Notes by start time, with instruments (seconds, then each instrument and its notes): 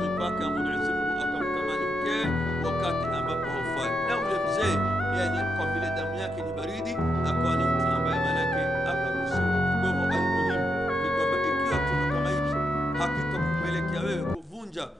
Already playing: grand piano F#1 F#2 F#3, oboe D5
0.17 grand piano A3, oboe E5
0.39 grand piano D4
0.58 grand piano F#4, oboe F#5
0.79 grand piano A4
1.01 grand piano F#4
1.21 grand piano D4
1.40 grand piano F#4, oboe C#5
1.61 grand piano A4
1.81 grand piano F#4
2.02 grand piano D4
2.23 grand piano E1 E2, oboe B4
2.45 grand piano B2
2.64 grand piano B3, oboe D5
2.85 grand piano E4
3.04 grand piano G4, oboe E5
3.26 grand piano B4
3.44 grand piano G4, oboe B4
3.65 grand piano E4
3.83 grand piano G4, oboe C#5
4.05 grand piano B4
4.23 grand piano G4, oboe D5
4.44 grand piano E4
4.62 grand piano G1 G2, oboe E5
4.83 grand piano G3
5.00 grand piano B3, oboe F#5
5.22 grand piano E4
5.38 grand piano G4, oboe G5
5.61 grand piano B4
5.82 grand piano E5
5.99 grand piano B4
6.20 grand piano E5
6.40 grand piano B4
6.59 grand piano G4
6.79 grand piano E4
6.95 grand piano E1 E2, oboe E5
7.17 grand piano B2
7.36 grand piano B3
7.56 grand piano C#4
7.75 grand piano G4
7.96 grand piano B4
8.13 grand piano C#5, oboe A5
8.35 grand piano B4
8.53 grand piano C#5, oboe G5
8.75 grand piano B4
8.93 grand piano G4
9.14 grand piano C#4
9.31 grand piano F#1 F#2, oboe F#5
9.54 grand piano C#3
9.73 grand piano A#3
9.93 grand piano C#4
10.11 grand piano F#4, oboe A#5
10.33 grand piano A#4
10.50 grand piano C#5, oboe F#5
10.73 grand piano A#4
10.89 oboe C#5, grand piano C#5
11.13 grand piano A#4
11.32 grand piano F#4
11.52 grand piano C#4
11.71 grand piano D2, oboe B4
11.92 grand piano D3
12.11 grand piano B3, oboe D5
12.33 grand piano D4
12.53 grand piano F#4, oboe E5
12.75 grand piano D4
12.94 grand piano B3, oboe B4
13.17 grand piano D3
13.37 grand piano E2, oboe C5
13.61 grand piano E3
13.82 grand piano G3
14.02 grand piano C4
14.24 grand piano F#1 F#2, oboe D5